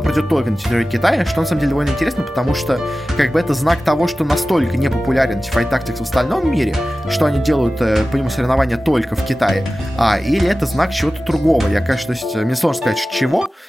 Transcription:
0.04 fingered electric bass G1, ukulele D4 G4 A#4 D5, nylon-string guitar A#4, upright piano D5, kick
0.34 ukulele D4 G4 A#4 D5, nylon-string guitar C5
0.65 fingered electric bass G1, ukulele D4 G4 A#4 D5, upright piano F5, kick, clap
0.95 ukulele D4 G4 A#4 D5, nylon-string guitar D5
1.26 upright piano E5, kick, clap
1.42 ukulele D4 G4 D5
1.56 fingered electric bass A#1, ukulele D4 G4 A#4 D5, nylon-string guitar C5
1.87 ukulele D4 G4 A#4 D5, upright piano D5, kick, clap
2.16 fingered electric bass E1, ukulele D4 G4 A#4 D5, nylon-string guitar A#4, upright piano D5
2.34 ukulele D4 G4 D5
2.47 fingered electric bass A1, ukulele F4 A4 C5 D5, nylon-string guitar A4, upright piano C5, kick
2.78 ukulele F4 A4 C5 D5, nylon-string guitar C5, upright piano D5
3.08 fingered electric bass A1, ukulele F4 A4 C5 D5, kick, clap
3.38 ukulele F4 A4 C5 D5, nylon-string guitar C5
3.70 kick, clap
3.86 ukulele F4 A4 D5
3.99 ukulele F4 A4 C5 D5, nylon-string guitar D5
4.30 ukulele F4 A4 C5 D5, nylon-string guitar C5, kick, clap
4.60 fingered electric bass F1, ukulele F4 A4 C5 D5, nylon-string guitar C5
4.78 ukulele F4 A4 D5
4.91 fingered electric bass A#1, ukulele F4 A#4 D5 F5, nylon-string guitar A#4, upright piano A#4, kick
5.22 ukulele F4 A#4 D5 F5, nylon-string guitar C5
5.52 fingered electric bass A#1, ukulele F4 A#4 D5 F5, upright piano D5, kick, clap
5.82 ukulele F4 A#4 D5 F5, nylon-string guitar D5
6.13 upright piano C5, kick, clap
6.31 ukulele F4 A#4 F5
6.43 fingered electric bass D2, ukulele F4 A#4 D5 F5, upright piano A#4, nylon-string guitar C5
6.74 ukulele F4 A#4 D5 F5, upright piano D5, kick, clap
7.04 fingered electric bass G1, ukulele F4 A#4 D5 F5, nylon-string guitar A#4, upright piano E5
7.21 ukulele F4 A#4 F5
7.35 fingered electric bass C2, ukulele C4 E4 G4 E5, nylon-string guitar A4, kick
7.65 ukulele C4 E4 G4 E5, nylon-string guitar C5
7.96 fingered electric bass C2, ukulele C4 E4 G4 E5, kick, clap
8.27 ukulele C4 E4 G4 E5, nylon-string guitar D5
8.57 kick
8.74 ukulele C4 E4 E5
8.87 ukulele C4 E4 G4, nylon-string guitar E5
8.91 ukulele E5
9.17 ukulele C4 E4 G4 E5, nylon-string guitar C5, kick, snare, clap
9.48 fingered electric bass G1, ukulele C4 E4 G4 E5, nylon-string guitar C5, mid tom
9.66 ukulele C4 E4 E5, floor tom
9.79 fingered electric bass C2, ukulele C4 E4 G4 E5, kick, crash
9.95 nylon-string guitar C5
10.09 ukulele C4 E4 G4 E5, tambourine
10.25 nylon-string guitar D5
10.38 fingered electric bass C2, ukulele C4 E4 G4 E5, nylon-string guitar E5, kick, clap
10.69 ukulele C4 E4 G4 E5, nylon-string guitar D5, tambourine
10.86 ukulele C4 E4 E5
11.00 kick, clap
11.17 ukulele C4 E4 E5
11.30 fingered electric bass C2, ukulele C4 E4 G4 E5, nylon-string guitar C5, tambourine
11.60 fingered electric bass E2, ukulele C4 E4 G4 E5, kick, clap
11.77 ukulele C4 E4 E5
11.90 fingered electric bass A1, ukulele C4 E4 G4 E5, nylon-string guitar C5, tambourine
12.21 ukulele F4 A4 D5 E5
12.68 ukulele F4 A4 E5
12.81 ukulele F4 A4 D5 E5, upright piano A5
13.11 ukulele F4 A4 D5 E5
13.28 ukulele F4 A4 E5
13.41 upright piano D6

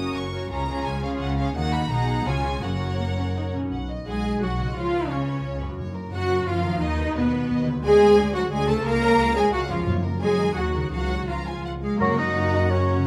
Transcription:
Already playing: double bass section F#1, cello section F#2, harp F#2 A#3 A#4 C#5, viola section C#4 F#4, violin section A#4 C#5 D#6
0.15 double bass section F#1, cello section F#2, harp F#5, violin section C#6
0.32 viola section C#4 F#4, violin section A#4 C#5, harp A#4
0.50 double bass section C#2, harp C#3, cello section C#3, viola section C#4 F4, violin section G#4 C#5 A#5
0.68 harp G#3, viola section C#4 F4, violin section G#4 C#5
0.86 double bass section C#2, cello section C#3, harp C#5, violin section G#5
1.03 viola section C#4 F4, violin section G#4 C#5 F5, harp G#4
1.21 double bass section C#2, cello section C#3, harp F5, violin section F#5
1.38 viola section C#4 F4, harp G#4, violin section G#4 C#5 F5
1.55 double bass section D#2, cello section D#3, harp D#3, viola section A#3 D#4, violin section F#4 F#5
1.73 harp F#4 A#4, violin section B5
1.90 double bass section B1, cello section B2, harp B2, viola section G#3 D#4, violin section G#4 F#5 A#5
2.08 harp F#4 G#4
2.26 double bass section C#2, cello section C#3, harp C#3, viola section C#4 F4, violin section G#4 C#5 G#5
2.44 harp F4 G#4
2.62 double bass section F#1, harp F#2, cello section F#2, viola section C#4 F#4, violin section A#4 C#5 F#5
2.81 harp C#4
2.99 viola section A#3, harp A#4
3.17 viola section C#4, harp C#5
3.35 viola section D#4, harp F#5
3.53 harp B2 C#5, viola section C#4
3.58 harp D#4
3.63 harp F#4
3.67 harp B4
3.72 double bass section B1, violin section F#5
3.90 violin section D#5
4.07 double bass section B1, cello section G#3, viola section G#4, violin section F#5 G#5
4.25 violin section D#5
4.42 double bass section B1, cello section F#3, viola section F#4, violin section F#5
4.59 harp C#3, violin section D#5
4.63 harp C#4
4.68 harp F4
4.72 cello section F3, harp B4
4.76 double bass section C#2, viola section F4, violin section C#5 F5
4.94 violin section B4
5.10 double bass section C#2, cello section C#3, viola section C#4, violin section C#5
5.28 violin section B4
5.45 double bass section C#2, violin section C#5
5.61 harp F#2, violin section B4
5.65 harp C#4
5.70 harp F#4
5.74 harp A#4, violin section C#5
5.79 timpani F#2, double bass section F#2
5.95 violin section A#4
6.13 double bass section F#2, cello section F#3, viola section F#4, violin section C#5 F#5
6.30 violin section A#4
6.47 double bass section F#2, cello section F3, viola section F4, violin section C#5 F5
6.64 harp D#3, violin section A#4
6.68 harp D#4
6.73 harp F#4
6.77 harp B4, violin section D#5
6.82 double bass section D#2, cello section D#3, viola section D#4, violin section D#5
6.99 violin section B4
7.16 double bass section D#2, cello section B2, viola section B3, violin section B4 D#5
7.33 violin section B4
7.50 double bass section D#2, violin section D#5
7.66 harp D3, violin section B4
7.70 harp C4
7.75 harp F#4
7.79 harp C5
7.84 double bass section D2, cello section G#3, viola section G#4, violin section D5 G#5
8.01 violin section C5
8.18 double bass section D2, violin section D5
8.34 cello section F#3, viola section F#4, violin section C5 F#5
8.51 double bass section D2, cello section G#3, viola section G#4, violin section D5 G#5
8.67 harp C#3, cello section A3, viola section A4, violin section C5 A5
8.72 harp C#4
8.76 harp F4
8.81 harp G#4
8.85 double bass section C#2, cello section A#3, viola section A#4, violin section F5 A#5
9.02 violin section C#5
9.19 double bass section C#2, violin section F5
9.36 cello section G#3, viola section G#4, violin section C#5 G#5
9.53 double bass section C#2, cello section F#3, viola section F#4, violin section F5 F#5
9.68 harp F#2, cello section F3, viola section F4, violin section C#5 F5
9.73 harp C#4
9.77 harp F#4
9.82 harp A#4
9.86 double bass section F#2, timpani F#2, violin section C#5
10.04 violin section A#4
10.21 double bass section F#2, cello section G#3, viola section G#4, violin section C#5 G#5
10.38 harp D#3, violin section A#4
10.43 harp D#4
10.47 harp F#4
10.52 harp A#4
10.56 double bass section D#2, cello section F#3, violin section F#4 F#5, viola section F#4
10.74 harp C#3, violin section A#4
10.79 harp G#3
10.83 harp G#4
10.88 harp C#5
10.92 double bass section C#2, timpani C#3, cello section F#3, viola section F#4, violin section F5 F#5
11.11 violin section C#5
11.28 double bass section C#2, cello section F3, viola section F4, violin section F5 A#5
11.47 violin section G#5
11.64 double bass section C#2, violin section F#5
11.83 cello section G#3, clarinet G#4, violin section F5
12.00 timpani F#2, double bass section F#2, harp F#2, bassoon F#3, cello section A#3, french horn section A#3 F#4, viola section F#4, clarinet A#4, violin section F#5 A#5, oboe A#5, flute C#6
12.10 harp C#3
12.18 harp A#3, cello section D#4, clarinet D#5
12.28 harp F#4
12.37 harp C#5
12.45 harp A#4
12.54 harp F#5
12.63 harp C#6
12.71 cello section C#4, harp A#4, clarinet C#5
12.80 harp C#5
12.90 harp F#4
12.98 harp C#3

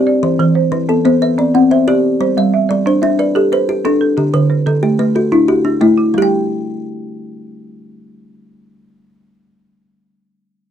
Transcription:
Already playing: marimba G4 E5, kalimba G4 C5 D5
0.07 marimba D5
0.23 kalimba E3, marimba C5
0.39 marimba E3, kalimba C5
0.55 marimba C5
0.72 kalimba E3, marimba B4
0.89 marimba B3, kalimba A4
1.05 kalimba B3, marimba C5
1.22 marimba B4, kalimba E5
1.38 marimba C4, kalimba D5
1.54 kalimba C4, marimba F#5
1.71 kalimba C5, marimba E5
1.88 kalimba G4 D5, marimba G4
2.21 kalimba G3, marimba C5
2.37 marimba G3, kalimba E5
2.54 marimba E5
2.69 kalimba G3, marimba D5
2.86 marimba D4, kalimba C5
3.02 kalimba D4, marimba E5
3.19 kalimba B4, marimba D5
3.35 marimba G4, kalimba A4
3.52 kalimba B4, marimba C5
3.69 kalimba G4
3.85 marimba D4, kalimba D4 A4
4.01 marimba A4
4.17 kalimba D3, marimba G4
4.34 marimba D3, kalimba B4
4.50 marimba B4
4.66 kalimba D3, marimba A4
4.83 marimba A3, kalimba G4
4.99 kalimba A3, marimba B4
5.15 kalimba F#4, marimba A4
5.32 marimba D4, kalimba E4
5.48 kalimba F#4, marimba G4
5.65 kalimba D4, marimba F#4
5.81 marimba A3, kalimba A3 E4
5.98 marimba E4
6.14 kalimba G3, marimba G3 G4
6.18 kalimba G4
6.22 marimba G5, kalimba G5

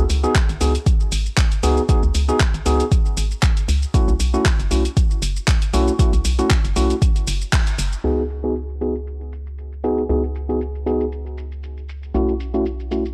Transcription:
0.10 fm bass C#2, open hi-hat, shaker
0.23 tine electric piano B3 D#4 F#4 G#4, shaker
0.35 kick, clap, closed hi-hat, shaker
0.49 fm bass G#1, closed hi-hat, shaker
0.61 fm bass C#2, tine electric piano B3 D#4 F#4 G#4, open hi-hat, shaker
0.75 closed hi-hat, shaker
0.86 kick, closed hi-hat, shaker
1.00 shaker
1.12 fm bass G#1, open hi-hat, shaker
1.26 shaker
1.37 kick, clap, closed hi-hat, shaker
1.52 closed hi-hat, shaker
1.63 fm bass C#2, tine electric piano B3 D#4 F#4 G#4, open hi-hat, shaker
1.77 shaker
1.89 tine electric piano B3 D#4 F#4 G#4, kick, closed hi-hat, shaker
2.03 fm bass C#2, shaker
2.15 fm bass C#2, open hi-hat, shaker
2.29 tine electric piano B3 D#4 F#4 G#4, shaker
2.40 kick, clap, closed hi-hat, shaker
2.54 fm bass G#1, closed hi-hat, shaker
2.66 fm bass C#2, tine electric piano B3 D#4 F#4 G#4, open hi-hat, shaker
2.80 closed hi-hat, shaker
2.92 kick, closed hi-hat, shaker
3.06 shaker
3.17 fm bass G#1, open hi-hat, shaker
3.31 shaker
3.43 kick, clap, closed hi-hat, shaker
3.57 closed hi-hat, shaker
3.68 fm bass C#2, open hi-hat, shaker
3.82 shaker
3.94 tine electric piano A3 C#4 E4 F#4, kick, closed hi-hat, shaker
4.08 fm bass B1, shaker
4.20 fm bass B1, open hi-hat, shaker
4.34 tine electric piano A3 C#4 E4 F#4, shaker
4.45 kick, clap, closed hi-hat, shaker
4.59 fm bass F#1, closed hi-hat, shaker
4.71 fm bass B1, tine electric piano A3 C#4 E4 F#4, open hi-hat, shaker
4.85 closed hi-hat, shaker
4.97 kick, closed hi-hat, shaker
5.11 shaker
5.22 fm bass F#1, open hi-hat, shaker
5.36 shaker
5.48 kick, clap, closed hi-hat, shaker
5.62 closed hi-hat, shaker
5.74 fm bass B1, tine electric piano A3 C#4 E4 F#4, open hi-hat, shaker
5.88 shaker
5.99 tine electric piano A3 C#4 E4 F#4, kick, closed hi-hat, shaker
6.13 fm bass B1, closed hi-hat, shaker
6.25 fm bass B1, open hi-hat, shaker
6.39 tine electric piano A3 C#4 E4 F#4, closed hi-hat, shaker
6.50 kick, clap, closed hi-hat, shaker
6.64 fm bass F#1, closed hi-hat, shaker
6.76 fm bass B1, tine electric piano A3 C#4 E4 F#4, open hi-hat, shaker
6.90 closed hi-hat, shaker
7.02 kick, closed hi-hat, shaker
7.16 closed hi-hat, shaker
7.27 fm bass F#1, open hi-hat, shaker
7.41 shaker
7.53 kick, clap, closed hi-hat, shaker
7.67 closed hi-hat, shaker
7.79 fm bass F#1, open hi-hat, shaker
7.93 shaker
8.04 fm bass C#2, tine electric piano B3 D#4 F#4 G#4, shaker
8.18 shaker
8.30 shaker
8.44 tine electric piano B3 D#4 F#4 G#4, shaker
8.56 shaker
8.70 shaker
8.81 tine electric piano B3 D#4 F#4 G#4, shaker
8.95 shaker
9.07 shaker
9.21 shaker
9.33 shaker
9.47 shaker
9.58 shaker
9.72 shaker
9.84 tine electric piano B3 D#4 F#4 G#4, shaker
9.98 shaker
10.09 fm bass C#2, tine electric piano B3 D#4 F#4 G#4, shaker
10.24 shaker
10.35 shaker
10.49 tine electric piano B3 D#4 F#4 G#4, shaker
10.61 shaker
10.75 shaker
10.86 tine electric piano B3 D#4 F#4 G#4, shaker
11.00 shaker
11.12 shaker
11.26 shaker
11.38 shaker
11.52 shaker
11.63 shaker
11.77 shaker
11.89 shaker
12.03 shaker
12.14 fm bass B1, tine electric piano A3 C#4 E4 F#4, shaker
12.28 shaker
12.40 shaker
12.54 tine electric piano A3 C#4 E4 F#4, shaker
12.66 shaker
12.80 shaker
12.91 tine electric piano A3 C#4 E4 F#4, shaker
13.06 shaker

